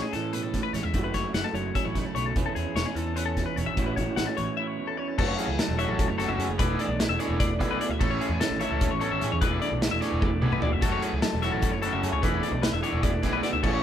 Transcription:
Already playing: A2 C#4 E4 G#4
0.02 G#4
0.13 A2 E3 A4, snare, closed hi-hat
0.33 B2 B4, closed hi-hat
0.43 A4
0.54 A2, kick, snare, closed hi-hat
0.63 B4
0.73 A1 G#2 C#5, snare, closed hi-hat
0.83 E2 E5
0.94 F#1 F#2 A3 E4 F#4, kick, closed hi-hat
1.04 B4
1.14 F#1 E4 C#5, kick, snare, closed hi-hat
1.34 F#1 A3 F#5, snare, closed hi-hat
1.44 A4
1.53 F#1 F#3 C#5, closed hi-hat
1.74 C#4 E5, kick, snare, closed hi-hat
1.84 A1 E4 C#5
1.94 C#3, kick, snare, closed hi-hat
2.05 A4
2.14 B1 A3 C#5, closed hi-hat
2.26 A4
2.35 E1 E2 B3 C#4 E4, kick, closed hi-hat
2.46 A4
2.55 E2 C#4 G#4, closed hi-hat
2.75 E1 A3 C#5, snare, closed hi-hat
2.86 B3 G#4
2.95 E2 E3 A4, closed hi-hat
3.15 C#4 B4, closed hi-hat
3.26 A4
3.35 E2, kick, snare, closed hi-hat
3.46 B4
3.56 E1 B3 C#5, closed hi-hat
3.66 G#1 E5
3.77 A1 A2 C#4 E4 F#4, kick, closed hi-hat
3.86 B4
3.96 A1 E4 C#5, kick, closed hi-hat
4.16 A1 C#4 F#5, snare, closed hi-hat
4.27 A4
4.37 A1 E3 C#5, closed hi-hat
4.57 E4 E5
4.67 C#5
4.78 E2
4.87 A4
4.97 C#4 C#5
5.08 A4
5.18 F#1 F#2 A3 C#4 F#4 A4 C#5, kick, crash
5.28 C#5
5.39 E4 G#4, closed hi-hat
5.48 C#2
5.59 F#3 A3 A4, snare, closed hi-hat
5.69 E1
5.79 C#4 E4 F#4 A4 C#5 E5, closed hi-hat
5.88 A1 A4
5.99 A3, kick, closed hi-hat
6.08 F#1 C#5
6.18 C#3 C#4 F#4 A4 C#5, snare, closed hi-hat
6.28 F#1 E5
6.38 F#2 G#4, closed hi-hat
6.49 F#1 C#5
6.58 E1 E2 A3 B3 E4 G#4 B4 D5, kick, closed hi-hat
6.79 D4 D5, closed hi-hat
6.89 B1
7.00 E3 A3 B4, snare, closed hi-hat
7.08 E1 E5
7.19 B3 D4 E4 G#4 C#5 D5, snare, closed hi-hat
7.29 E1
7.40 A3 D5, kick, closed hi-hat
7.60 B1 B2 B3 E4 G#4 B4 D5, kick, closed hi-hat
7.71 B4
7.81 F#4 D5, closed hi-hat
7.89 D2 E5
8.00 A1 A2 C#4 E4 A4 C#5, kick, crash
8.11 C#5
8.21 E4 G#4, closed hi-hat
8.29 E2
8.40 E3 C#4 A4, snare, closed hi-hat
8.50 G#1
8.60 C#4 E4 A4 C#5 E5, closed hi-hat
8.71 C#2 A4
8.81 C#4, kick, closed hi-hat
8.91 A1 C#5
9.01 E2 C#4 E4 A4 C#5, closed hi-hat
9.11 A1 E5
9.21 A2 G#4, closed hi-hat
9.32 E2 C#5
9.41 E1 E2 A3 B3 E4 G#4 B4 D5, kick, closed hi-hat
9.62 D4 D5, closed hi-hat
9.72 B1
9.82 E3 A3 B4, snare, closed hi-hat
9.91 E1 E5
10.01 B3 D4 E4 G#4 C#5 D5, snare, closed hi-hat
10.12 E1
10.22 A3 D5, kick, high tom
10.42 B1 B2 B3 E4 G#4 B4 D5, mid tom
10.52 B4, mid tom
10.62 F#4 D5, floor tom
10.72 F1 E5
10.81 F#1 F#2 A3 C#4 F#4 A4 C#5, kick, closed hi-hat, crash
10.92 C#5
11.02 E4 G#4, closed hi-hat
11.13 C#2
11.22 F#3 A3 A4, snare, closed hi-hat
11.33 E1
11.42 C#4 E4 F#4 A4 C#5 E5, snare, closed hi-hat
11.52 A1 A4
11.62 A3, kick, closed hi-hat
11.72 F#1 C#5
11.82 C#3 C#4 F#4 A4 C#5, closed hi-hat
11.93 F#1 E5
12.03 F#2 G#4, closed hi-hat
12.12 C#2 C#5
12.22 E1 E2 A3 B3 E4 G#4 B4 D5, kick, closed hi-hat
12.43 D4 D5, closed hi-hat
12.51 B1
12.62 E3 A3 B4, snare, closed hi-hat
12.73 E1 E5
12.83 B3 D4 E4 G#4 C#5 D5, closed hi-hat
12.93 E1
13.03 A3 D5, kick, closed hi-hat
13.22 B1 B2 B3 E4 G#4 B4 D5, kick, snare, closed hi-hat
13.33 B4
13.43 F#4 D5, snare, closed hi-hat
13.53 D2 E5
13.63 A1 A2 E3 C#4 E4 G#4 A4 C#5, kick, crash
13.73 C#5

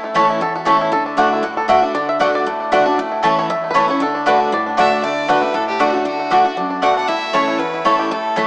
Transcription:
Already playing: A2 E4
0.04 A3
0.14 E3 A3 C#4 E4 C#5 A5
0.30 E4
0.41 E2 A4
0.55 F#4
0.65 E3 A3 C#4 E4 C#5 A5
0.81 E4
0.92 D3 A4
1.06 D4
1.17 D3 A3 D4 F#4 D5 F#5
1.33 E4
1.43 A2 F#4
1.57 A4
1.68 D3 A3 D4 F#4 D5 E5 F#5
1.82 D4 F#4
1.95 D3 D5
2.09 E5
2.20 D3 A3 D4 F#4 D5 F#5
2.35 D5
2.47 A2 A3
2.60 D4
2.72 D3 A3 D4 F#4 D5 F#5
2.86 D4 F#4
2.98 A2 A3
3.12 E4
3.23 E3 A3 C#4 E4 C#5 A5
3.39 C#5
3.50 E2 E5
3.64 A3
3.71 A3 E4 B4
3.75 E3 A3 C#4 E4 C#5 A5
3.88 C#4 E4 C#5
4.00 D3 A4
4.15 D4
4.26 D3 A3 D4 F#4 B4 D5 F#5
4.40 D4
4.52 A2 D5
4.66 D4
4.77 D3 A3 D4 F#4 A4 D5 E5 F#5
4.91 D4
5.03 D3 A3 D5
5.28 D3 A3 D4 F#4 B4 D5 F#5
5.42 A3 D4 F#4
5.54 A2 D4 A4
5.68 A3 G4
5.79 D3 A3 D4 F#4 D5 F#5
5.93 A3 D4 F#4
6.05 D3 D4 F#4
6.19 A3
6.30 D3 A3 D4 F#4 D5 F#5
6.45 D4 F#4
6.57 F#2 D4
6.70 D4
6.82 B2 A3 F#4 D5 F#5
6.96 D4 F#5
7.08 A2 E4 E5
7.33 E3 A3 C#4 E4 C#5 A5
7.48 E4
7.58 E2 C#4 B4
7.74 E4
7.84 E3 A3 C#4 E4 A4 C#5 A5
7.99 G4
8.11 A2 A3 A4
8.36 E3 A3 C#4 E4 C#5 A5

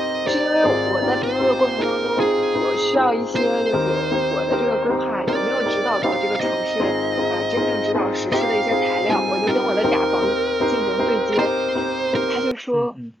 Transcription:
Already playing: D#2 D#3 C4 D#4 G4 A#4 C5 D#5
0.26 C4 D#4 G4 C5 D5
0.64 G#1 G#2 C4 D#4 F4 G#4
1.02 C4 D#4 F4 G4
1.23 C5
1.40 C4 D#4 F4 G4
1.79 C4 D#4 F4 G#4 A#4
2.17 C4 D#4 F4 G#4
2.55 C4 D#4 F4 G#4
2.95 C4 D#4 F4 G#4
3.34 C4 D#4 F4 G#4 C5
3.73 D#2 D#3 C4 D#4 G4 A#4
4.11 C4 D#4 G4 C5
4.51 C4 D#4 G4 A#4
4.89 C4 D#4 G4 C5
5.28 C4 D#4 G4 A#4 D5
5.65 C4 D#4 G4 A#4
6.03 C4 D#4 G4 C5 F5
6.35 F5
6.40 C4 D#4 G4 C5 D#5
6.80 G#1 G#2 C4 D#4 F4 G#4
7.17 C4 D#4 F4 G#4
7.55 C4 D#4 F4 G#4
7.95 C4 D#4 F4 G#4
8.32 C4 D#4 F4 G4 F5
8.71 C4 D#4 F4 G#4
9.09 G3 C4 D#4 F4 G#5
9.47 C4 D#4 F4 G4 A#4
9.84 D#2 D#3 C4 D#4 G4 A#4
10.22 C4 D#4 G4 A#4
10.60 C4 D#4 G4 C5
10.99 C4 D#4 G4 C5
11.37 C4 D#4 G4 A#4 C5
11.75 C4 D#4 G4 C5
12.13 C4 D#4 G4 A#4 C5

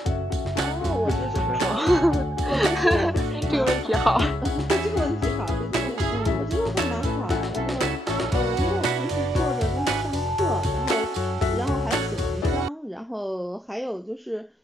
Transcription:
Already playing: G#5 E6
0.05 F#1 C#4 F#4 A4 F#5, kick, closed hi-hat, tambourine
0.09 E5
0.30 C#4 F#4 A4 F#5, kick, closed hi-hat, tambourine
0.45 F#1, snare
0.55 C#2 C#4 F#4 A4 G#5, snare, clap, closed hi-hat, tambourine
0.59 C#5 F#5
0.81 F#2 A3 C#4 F#4 A4 F#5, kick, tambourine
0.85 G#5, snare, closed hi-hat
1.07 G#1 A3 C#4 F#4 A4 F#5, kick, tambourine
1.11 A5, closed hi-hat
1.34 A1 A3 C#4 F#4 A4 C#5, kick, closed hi-hat, tambourine
1.39 A5
1.60 B1 C#4 F#4 A4 C#5 F#5, snare, clap, closed hi-hat, tambourine
1.85 C2 A3 C#4 F#4 A4 F#5, kick, closed hi-hat, tambourine
1.91 G#5
2.01 C#2
2.11 D2 D3 D4 F#4 A4 F#5, kick, closed hi-hat, tambourine
2.37 D4 F#4 A4 F#5, kick, closed hi-hat, tambourine
2.52 D2, snare
2.62 D4 F#4 A4 F#5, snare, clap, closed hi-hat, tambourine
2.66 D5 F#5
2.88 F#2 A3 D4 F#4 A4 D5, kick, closed hi-hat, tambourine
2.92 D4 D5
3.14 A2 A3 D4 F#4 A4 D5, kick, closed hi-hat, tambourine
3.42 B1 A3 D4 F#4 A4 E5, kick, closed hi-hat, tambourine
3.66 C#2 D4 F#4 A4 D5 F#5, snare, clap, closed hi-hat, tambourine
3.92 B1 A3 D4 F#4 A4 F#5, kick, closed hi-hat, tambourine
4.06 C2
4.19 C#2 C#3 C#4 E4 G#4 E5, kick, closed hi-hat, tambourine
4.45 C#4 E4 G#4 F#5, kick, closed hi-hat, tambourine
4.57 C#2, snare
4.70 C#4 E4 G#4 C#5 E5, snare, clap, closed hi-hat, tambourine
4.95 C#4 E4 G#4 F#5, kick, snare, closed hi-hat, tambourine
5.09 G#2
5.21 G#1 C#4 E4 G#4 E5, kick, closed hi-hat, tambourine
5.47 A1 C#4 E4 G#4 B4, kick, closed hi-hat, tambourine
5.74 B1 C#4 E4 G#4 C#5 E5, snare, clap, closed hi-hat, tambourine
5.97 G1 C#4 E4 G#4 E5, kick, closed hi-hat, tambourine
6.13 G#1
6.25 A1 A2 C#4 E4 A4 E5, kick, closed hi-hat, tambourine
6.51 C#4 E4 A4 C#5, kick, closed hi-hat, tambourine
6.65 A1, snare
6.77 E2 C#4 E4 A4 C#5 E5, snare, clap, closed hi-hat, tambourine
7.01 A2 C#4 E4 A4, kick, closed hi-hat, tambourine
7.05 E4 B4
7.27 A1 C#4 E4 A4 F#5, kick, snare, closed hi-hat, tambourine
7.43 snare
7.54 B1 C#4 E4 A4 E5, closed hi-hat
7.69 snare
7.81 C#2 C#4 E4 A4 C#5 E5 F#5, snare, clap, closed hi-hat, tambourine
8.05 A1 C#4 E4 A4, snare, open hi-hat, tambourine
8.09 C#5
8.20 A#1, snare
8.30 B1 B3 D4 F#4 B4 F#5, kick, ride
8.34 B2 F#4 D5, tambourine
8.57 F#2 F#4 B4 C#5, kick, ride, tambourine
8.84 B2 D4 E4 F#4 B4 D5 E5 F#5, snare, clap, ride, tambourine
9.09 F#1 D4 F#4 B4 D5, ride, tambourine
9.35 B2 F#4 B4 C#5, kick, ride, tambourine
9.39 F#5
9.61 F#1 F#4 B4 E5, kick, ride, tambourine
9.76 G#5
9.87 G#1 D4 F#4 B4 E5 F#5, snare, clap, ride, tambourine
10.13 F1 F#4 B4 D5 A5, open hi-hat, ride, tambourine
10.37 F#1 C#4 F#4 A4 C#5, ride
10.63 C#2 F#4 A4 C#5, kick, ride, tambourine
10.89 C#4 F#4 A4 C#5 E5 F#5, snare, clap, ride, tambourine
11.04 muted fingered electric bass stroke
11.14 F#2 F#4 A4 C#5, ride, tambourine
11.41 F#2 F#4 A4 E5, kick, ride, tambourine
11.67 C#2 F#4 A4 C#5 F#5, kick, ride
11.80 G#5
11.92 A1 C#4 F#4 A4 C#5 F#5 A5, snare, clap, ride, tambourine
12.18 D#1 F#4 A4 C#5, kick, open hi-hat, ride, tambourine
12.42 E1 E3 B3 D4 E4 F#4 G#4 B4 D5 F#5, kick, ride

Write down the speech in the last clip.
哦，我城市规划，这个问题好，这个问题好， 对对对，嗯嗯，我觉得我还蛮好啊。然后，嗯，因为我平时做的就是上课，然后，然后还要写文章，然后还有就是。